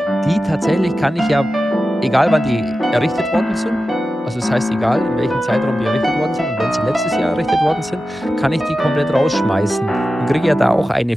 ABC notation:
X:1
M:4/4
L:1/8
Q:"Swing" 1/4=110
K:Dmix
V:1 name="Grand piano"
d2 e2 =f d3 | e2 f e3 f2- | f z2 B c d f e | ^d e f g f3 d |
d c B G3 z2 |]
V:2 name="Grand piano"
G,,2 [=F,G,A,B,E] z D,,2 [F,G,A,B,E] z | D,,2 [E,F,B,CD] z [A,,,A,,]2 [E,F,B,CD] z | A,,,2 [E,F,B,CD] z A,,,2 [E,F,B,CD] z | B,,,2 [A,B,C^D] z F,,,2 [A,B,CD] z |
E,,2 [G,DE] z [B,,,B,,]2 [G,DE] z |]